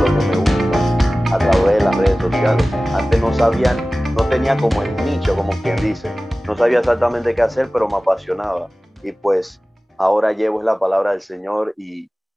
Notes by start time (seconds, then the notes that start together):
Already playing: C4 D4 F4 B4
0.07 G1 F4, closed hi-hat, muted conga
0.20 G2, muted clean electric guitar stroke, closed hi-hat
0.33 A3, closed hi-hat, high conga
0.47 C2 C4 D4 F4 A4, muted clean electric guitar stroke, kick, snare, clap
0.60 C4, closed hi-hat, muted conga, low conga
0.73 A#1 C4 D#4 F4 G#4, open hi-hat, high conga
0.87 closed hi-hat
1.00 A#1 A#3, kick, closed hi-hat, muted conga, low conga
1.13 muted clean electric guitar stroke, muted conga, high conga
1.26 D#4, closed hi-hat
1.39 D#2 C4 D#4 F4 G#4, closed hi-hat, high conga
1.53 C4, kick, snare, clap
1.66 muted clean electric guitar stroke, closed hi-hat, muted conga, high conga
1.79 C2 C4 D#4 F4 G#4, closed hi-hat
1.93 D4, closed hi-hat
2.06 A#3, kick, closed hi-hat
2.19 A#1, closed hi-hat, muted conga
2.32 A#2 C4 D#4 F4 G#4, muted clean electric guitar stroke, closed hi-hat
2.46 C4, closed hi-hat, high conga
2.59 C2 D4, kick, snare, clap
2.72 C4 D#4 F4 G#4, muted conga, low conga
2.86 C#2, muted clean electric guitar stroke, open hi-hat, high conga
2.99 D4, closed hi-hat
3.12 D2 D4, kick, closed hi-hat, low conga
3.25 C4 E4 G4 A4, closed hi-hat, muted conga, high conga
3.39 C4, closed hi-hat
3.52 C2, muted clean electric guitar stroke, closed hi-hat, high conga
3.65 C4 E4 G4 C5, kick, snare, clap
3.78 C4, muted conga, high conga
3.92 D2, muted clean electric guitar stroke, closed hi-hat
4.05 D4, closed hi-hat
4.18 C4 E4 G4 A4, kick, closed hi-hat, muted conga
4.32 D2 F4, closed hi-hat, muted conga
4.45 D3, muted clean electric guitar stroke, closed hi-hat
4.58 A3, closed hi-hat, high conga
4.71 G2 C4 E4 G4 A4, muted clean electric guitar stroke, kick, snare, clap
4.85 C4, muted conga, low conga
4.97 F2 C4 D#4 G4 A#4, open hi-hat, high conga
5.12 closed hi-hat
5.25 F2 F4, kick, closed hi-hat, muted conga, low conga
5.38 muted clean electric guitar stroke, closed hi-hat, high conga
5.51 D#4, closed hi-hat
5.64 A#2 C4 D#4 G4 A#4, closed hi-hat, high conga
5.78 C4, kick, snare, clap, muted conga
5.91 muted clean electric guitar stroke, muted conga, high conga
6.04 G2 C4 D#4 G4 A#4, closed hi-hat
6.18 D4, closed hi-hat
6.31 A#3, kick, closed hi-hat
6.44 F2, closed hi-hat
6.57 F3 C4 D#4 G4 A#4, muted clean electric guitar stroke, closed hi-hat
6.70 C4, closed hi-hat, high conga
6.84 F2 D4, kick, snare, clap, muted conga
6.97 C4 D#4 G4 A#4, closed hi-hat, low conga
7.11 F#1, muted clean electric guitar stroke, open hi-hat, high conga
7.24 D4, closed hi-hat
7.37 G1 D4, kick, closed hi-hat, low conga
7.50 C4 D4 F4 A4, closed hi-hat, muted conga, high conga
7.64 C4, closed hi-hat
7.76 F1, muted clean electric guitar stroke, closed hi-hat, high conga
7.90 C4 D4 F4 A4, kick, snare, clap, muted conga
8.03 C4, muted conga, high conga
8.17 G1, muted clean electric guitar stroke, closed hi-hat
8.30 D4, closed hi-hat
8.43 C4 D4 F4 B4, kick, closed hi-hat, muted conga
8.57 G1 F4, closed hi-hat
8.70 G2, muted clean electric guitar stroke, closed hi-hat
8.83 A3, closed hi-hat, high conga
8.97 C2 C4 D4 F4 C5, muted clean electric guitar stroke, kick, snare, clap
9.10 C4, closed hi-hat, low conga
9.22 A#1 C4 D#4 F4 G#4, open hi-hat, high conga
9.37 closed hi-hat
9.49 A#1 A#3, kick, closed hi-hat, muted conga, low conga
9.63 muted clean electric guitar stroke, muted conga, high conga
9.77 D#4, closed hi-hat
9.89 D#2 C4 D#4 F4 G4, closed hi-hat, high conga
10.03 C4, kick, snare, clap
10.16 muted clean electric guitar stroke, closed hi-hat, high conga
10.29 C2 C4 D#4 F4 G#4, closed hi-hat
10.43 D4, closed hi-hat
10.56 A#3, kick, closed hi-hat, muted conga
10.69 A#1 F3 G#3 D#4 G#4
10.82 A#2 C4 D#4 F4 G#4, muted clean electric guitar stroke, closed hi-hat
10.96 C4, closed hi-hat, high conga
11.09 C2 F3 G#3 D4 D#4 G#4, kick, snare
11.22 C4 D#4 F4 G#4, high tom, muted conga, low conga
11.36 A1, muted clean electric guitar stroke, mid tom, high conga
11.49 D4, floor tom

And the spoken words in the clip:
lo que me gusta a través de las redes sociales. Antes no sabían no tenía como el nicho, como quien dice. No sabía exactamente qué hacer, pero me apasionaba. Y pues ahora llevo la palabra del Señor y,